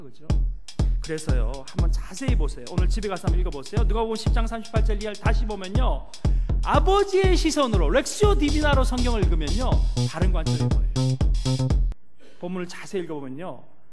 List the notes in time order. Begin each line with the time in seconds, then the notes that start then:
0.30 kick, closed hi-hat
0.68 closed hi-hat
0.79 kick, closed hi-hat
1.04 closed hi-hat
1.18 closed hi-hat
1.29 kick, closed hi-hat
1.54 closed hi-hat
1.68 closed hi-hat
1.79 kick, closed hi-hat
2.17 closed hi-hat
2.28 kick, closed hi-hat
2.67 closed hi-hat
2.78 kick, closed hi-hat
3.03 closed hi-hat
3.16 closed hi-hat
3.27 kick, closed hi-hat
3.52 closed hi-hat
3.66 closed hi-hat
3.77 kick, closed hi-hat
4.16 closed hi-hat
4.26 kick, closed hi-hat
4.65 closed hi-hat
4.76 kick, closed hi-hat
5.01 closed hi-hat
5.15 closed hi-hat
5.26 kick, closed hi-hat
5.50 closed hi-hat
5.64 closed hi-hat
5.75 kick, closed hi-hat
6.14 closed hi-hat
6.25 kick, closed hi-hat
6.50 kick
6.63 closed hi-hat
6.74 kick, closed hi-hat
6.99 closed hi-hat
7.13 closed hi-hat
7.24 kick, closed hi-hat
7.49 closed hi-hat
7.63 closed hi-hat
7.74 kick, closed hi-hat
8.12 closed hi-hat
8.23 E2, kick, closed hi-hat
8.48 E1, open hi-hat
8.62 E1, closed hi-hat
8.73 E2, kick, closed hi-hat
8.98 D1, open hi-hat
9.11 closed hi-hat
9.22 D2, kick, closed hi-hat
9.47 D1, open hi-hat
9.61 D1, closed hi-hat
9.72 D2, kick, open hi-hat
9.97 B2, open hi-hat
10.11 closed hi-hat
10.22 B1, kick, closed hi-hat
10.46 B2, open hi-hat
10.60 B2, closed hi-hat
10.71 B1, kick, closed hi-hat
10.96 C3, open hi-hat
11.10 closed hi-hat
11.21 C2, kick, closed hi-hat
11.34 open hi-hat
11.45 C3, open hi-hat
11.59 C3, closed hi-hat
11.70 C2, kick, closed hi-hat